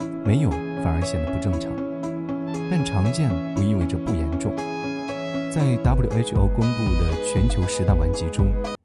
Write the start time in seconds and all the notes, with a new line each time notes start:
Already playing: E3 C#4 G#4 C#5 E5
0.00 E4, closed hi-hat
0.25 C#4
0.51 G#4 G#5, closed hi-hat
0.77 C#4
1.01 C#5 E5, closed hi-hat
1.27 C#4
1.52 E4 C#5, closed hi-hat
1.78 C#4
2.03 E4, closed hi-hat
2.29 C#4
2.47 A5
2.54 G#4 G#5, closed hi-hat
2.80 C#4
3.05 C#5 E5, closed hi-hat
3.30 C#4
3.56 E4 C#5, closed hi-hat
3.81 C#4
4.07 E4, closed hi-hat
4.32 C#4
4.57 G#4 G#5, closed hi-hat
4.83 C#4
5.08 C#5 E5, closed hi-hat
5.34 C#4
5.59 E4 C#5, closed hi-hat
5.85 G#3 B3 D#4 B4, kick
6.10 G#4, closed hi-hat
6.36 B3, kick
6.61 B4 D#5, closed hi-hat
6.86 B3, kick
7.11 G#4 B4, closed hi-hat
7.37 B3, kick
7.50 low woodblock
7.62 G#4 B4, closed hi-hat
7.88 B3, kick
8.13 G#4, closed hi-hat
8.39 B3, kick
8.64 B4 D#5, closed hi-hat, low woodblock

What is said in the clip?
没有反而显得不正常。但常见不意味着不严重。在 WHO 公布的全球十大顽疾中，